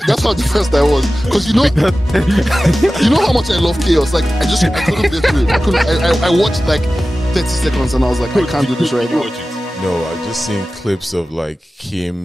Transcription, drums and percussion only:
0.18 kick loud
0.18 closed hi-hat medium
0.39 closed hi-hat medium
0.60 closed hi-hat medium
0.82 closed hi-hat soft
0.86 closed hi-hat medium
0.89 closed hi-hat medium
1.03 snare loud
1.03 closed hi-hat medium
1.24 closed hi-hat medium
1.46 closed hi-hat medium
1.57 kick loud
1.67 closed hi-hat medium
1.88 kick loud
1.88 closed hi-hat medium
2.09 kick medium
2.09 closed hi-hat medium
2.31 closed hi-hat medium
2.42 snare soft
2.52 closed hi-hat soft
2.56 closed hi-hat medium
2.59 closed hi-hat medium
2.73 snare loud
2.73 closed hi-hat medium
2.95 closed hi-hat medium
3.16 closed hi-hat medium
3.27 kick loud
3.37 kick medium
3.37 closed hi-hat medium
3.58 kick loud
3.58 closed hi-hat medium
3.80 closed hi-hat medium
4.01 closed hi-hat medium
4.22 closed hi-hat soft
4.26 closed hi-hat medium
4.29 closed hi-hat medium
4.43 snare loud
4.43 closed hi-hat medium
4.65 closed hi-hat medium
4.86 closed hi-hat medium
4.97 kick loud
5.07 closed hi-hat medium
5.28 kick loud
5.28 closed hi-hat medium
5.50 kick medium
5.50 closed hi-hat medium
5.71 closed hi-hat medium
5.82 snare soft
5.92 closed hi-hat soft
5.96 closed hi-hat medium
5.99 closed hi-hat medium
6.14 snare loud
6.14 closed hi-hat medium
6.35 closed hi-hat medium
6.56 closed hi-hat medium
6.67 kick loud
6.77 kick medium
6.77 closed hi-hat medium
6.99 kick loud
6.99 crash medium
7.62 snare medium
7.73 snare medium
7.84 kick medium

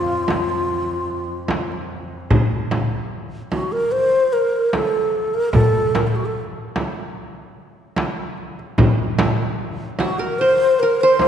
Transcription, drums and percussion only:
0.10 darbuka ka soft
0.28 darbuka tek medium
0.28 frame drum medium
0.70 darbuka ka soft
1.11 darbuka ka soft
1.48 darbuka tek medium
1.48 frame drum medium
1.72 darbuka ka soft
2.31 frame drum medium
2.31 darbuka dum medium
2.52 darbuka ka soft
2.71 darbuka tek medium
2.71 frame drum medium
3.32 darbuka ka soft
3.52 frame drum medium
4.73 darbuka tek medium
4.73 frame drum medium
5.15 darbuka ka soft
5.35 darbuka ka soft
5.53 frame drum medium
5.53 darbuka dum medium
5.75 darbuka ka soft
5.95 darbuka tek medium
5.95 frame drum medium
6.76 darbuka tek medium
6.76 frame drum medium
7.96 darbuka tek medium
7.96 frame drum medium
8.38 darbuka ka soft
8.59 darbuka ka soft
8.78 darbuka dum medium
8.78 frame drum medium
8.98 darbuka ka soft
9.19 darbuka tek medium
9.19 frame drum medium
9.99 darbuka tek medium
9.99 frame drum medium
11.19 darbuka tek medium
11.19 frame drum medium

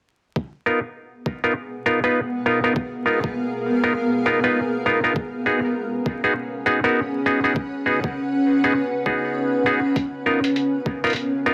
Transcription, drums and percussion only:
0.36 kick loud
1.26 kick medium
2.76 kick loud
3.24 kick medium
5.16 kick loud
6.06 kick loud
7.56 kick loud
8.04 kick medium
9.06 kick medium
9.96 kick loud
9.96 closed hi-hat soft
10.44 closed hi-hat medium
10.56 closed hi-hat soft
10.86 kick loud
11.04 closed hi-hat soft
11.07 closed hi-hat soft
11.10 closed hi-hat soft
11.13 closed hi-hat soft
11.16 closed hi-hat soft

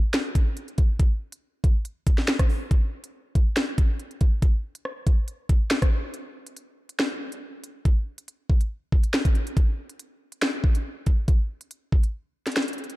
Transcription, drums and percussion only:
0.13 finger snap loud
0.13 snare loud
0.13 closed hi-hat medium
0.35 kick medium
0.35 closed hi-hat loud
0.57 closed hi-hat medium
0.68 closed hi-hat soft
0.78 kick medium
0.78 closed hi-hat medium
1.00 kick loud
1.00 closed hi-hat medium
1.32 closed hi-hat medium
1.64 kick medium
1.64 closed hi-hat medium
1.85 closed hi-hat medium
2.07 kick medium
2.07 closed hi-hat loud
2.18 snare medium
2.27 finger snap loud
2.27 snare loud
2.39 kick loud
2.39 cross-stick medium
2.39 closed hi-hat medium
2.49 open hi-hat medium
2.71 kick loud
2.71 closed hi-hat medium
3.04 closed hi-hat medium
3.35 kick medium
3.35 closed hi-hat medium
3.56 finger snap loud
3.56 snare loud
3.56 closed hi-hat medium
3.78 kick loud
3.78 closed hi-hat loud
3.99 closed hi-hat medium
4.11 closed hi-hat soft
4.21 kick medium
4.21 closed hi-hat medium
4.42 kick loud
4.42 closed hi-hat medium
4.75 closed hi-hat medium
4.85 cross-stick medium
5.07 kick medium
5.07 closed hi-hat medium
5.28 closed hi-hat medium
5.49 kick loud
5.49 closed hi-hat loud
5.70 finger snap loud
5.70 snare loud
5.82 kick loud
5.82 cross-stick medium
5.82 closed hi-hat medium
6.14 closed hi-hat medium
6.47 closed hi-hat medium
6.57 closed hi-hat medium
6.89 closed hi-hat medium
6.99 finger snap medium
6.99 snare loud
7.32 closed hi-hat medium
7.64 closed hi-hat medium
7.85 kick loud
7.85 closed hi-hat medium
8.18 closed hi-hat medium
8.28 closed hi-hat medium
8.50 kick medium
8.61 closed hi-hat medium
8.92 kick medium
9.04 closed hi-hat medium
9.13 finger snap loud
9.13 snare loud
9.25 kick loud
9.25 closed hi-hat medium
9.35 closed hi-hat medium
9.47 closed hi-hat medium
9.57 kick loud
9.57 closed hi-hat medium
9.89 closed hi-hat medium
9.99 closed hi-hat medium
10.32 closed hi-hat medium
10.42 finger snap loud
10.42 snare loud
10.64 kick medium
10.75 closed hi-hat medium
11.06 kick medium
11.06 closed hi-hat medium
11.28 kick loud
11.28 closed hi-hat medium
11.61 closed hi-hat medium
11.71 closed hi-hat medium
11.92 kick medium
12.03 closed hi-hat medium
12.47 snare medium
12.47 closed hi-hat medium
12.52 closed hi-hat medium
12.56 finger snap loud
12.56 snare loud
12.56 closed hi-hat medium
12.62 closed hi-hat medium
12.68 closed hi-hat medium
12.73 closed hi-hat medium
12.78 closed hi-hat medium
12.84 closed hi-hat soft
12.90 closed hi-hat medium

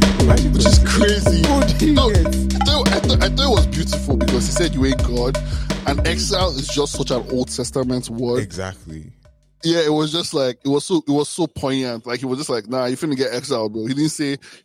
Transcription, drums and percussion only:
0.02 snare loud
0.02 closed hi-hat medium
0.02 low woodblock medium
0.20 closed hi-hat medium
0.30 kick loud
0.30 low woodblock medium
0.37 closed hi-hat medium
0.66 low woodblock medium
0.73 kick loud
0.73 closed hi-hat medium
0.91 closed hi-hat medium
1.01 low woodblock medium
1.08 closed hi-hat medium
1.26 low woodblock medium
1.44 snare loud
1.44 closed hi-hat medium
1.62 closed hi-hat medium
1.62 low woodblock medium
1.79 closed hi-hat medium
1.97 kick medium
1.97 low woodblock medium
2.15 kick loud
2.15 closed hi-hat medium
2.25 low woodblock soft
2.33 closed hi-hat medium
2.50 closed hi-hat medium
2.61 low woodblock medium
2.68 kick medium
2.86 snare loud
2.86 closed hi-hat medium
2.96 low woodblock soft
3.04 closed hi-hat medium
3.14 kick loud
3.22 closed hi-hat medium
3.22 low woodblock soft
3.57 kick loud
3.57 closed hi-hat medium
3.57 low woodblock medium
3.75 closed hi-hat medium
3.93 closed hi-hat medium
3.93 low woodblock soft
4.21 low woodblock soft
4.28 snare loud
4.28 closed hi-hat medium
4.46 closed hi-hat medium
4.56 low woodblock medium
4.64 closed hi-hat medium
4.81 kick medium
4.92 low woodblock soft
4.99 kick loud
4.99 closed hi-hat medium
4.99 low woodblock soft
5.17 closed hi-hat medium
5.35 closed hi-hat medium
5.35 low woodblock medium
5.52 kick medium
5.70 snare loud
5.70 closed hi-hat medium
5.70 low woodblock soft
5.88 closed hi-hat medium
5.98 kick loud
5.98 low woodblock soft
6.06 closed hi-hat medium
6.34 low woodblock medium
6.41 kick loud
6.41 closed hi-hat medium
6.59 closed hi-hat medium
6.69 low woodblock soft
6.76 closed hi-hat medium
6.94 low woodblock soft
7.12 snare loud
7.12 closed hi-hat medium
7.30 closed hi-hat medium
7.30 low woodblock medium
7.47 closed hi-hat medium
7.65 kick medium
7.83 kick loud
7.83 closed hi-hat medium
7.93 low woodblock soft
8.01 closed hi-hat medium
8.18 closed hi-hat medium
8.29 low woodblock medium
8.36 kick medium
8.54 snare loud
8.54 closed hi-hat medium
8.64 low woodblock soft
8.72 closed hi-hat medium
8.82 kick medium
8.89 closed hi-hat medium
8.89 low woodblock soft
9.25 kick loud
9.25 closed hi-hat medium
9.25 low woodblock medium
9.43 closed hi-hat medium
9.60 closed hi-hat medium
9.60 low woodblock soft
9.89 low woodblock soft
9.96 snare loud
9.96 closed hi-hat medium
10.14 closed hi-hat medium
10.32 closed hi-hat medium
10.49 kick medium
10.49 closed hi-hat soft
10.60 low woodblock soft

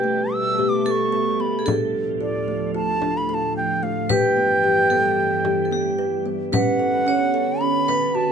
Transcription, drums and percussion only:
0.59 frame drum soft
1.13 frame drum soft
1.68 frame drum medium
3.02 frame drum medium
3.56 frame drum soft
4.10 frame drum medium
4.91 frame drum soft
5.45 frame drum medium
6.54 frame drum medium
7.89 frame drum medium
8.16 frame drum soft

